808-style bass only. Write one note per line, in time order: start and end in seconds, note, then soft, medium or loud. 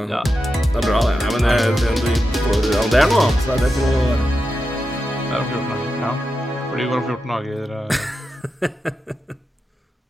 0.25 0.52 C#2 loud
0.54 0.81 C#2 medium
0.82 1.19 G#1 medium
1.20 1.27 G#1 medium
1.49 1.76 G#2 medium
1.77 2.04 C#2 loud
2.06 2.32 C#2 medium
2.34 2.70 G#1 medium
2.72 2.79 G#1 medium
3.01 3.28 G#2 medium
3.29 3.40 C#2 loud
3.58 4.39 C#2 medium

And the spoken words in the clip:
Ja, Det er bra, det. Nei, men Ja, det, det, står, ja, men det er noe annet. Det det for noe å være. det er om 14 dager. Ja. For de går om 14 dager. eh.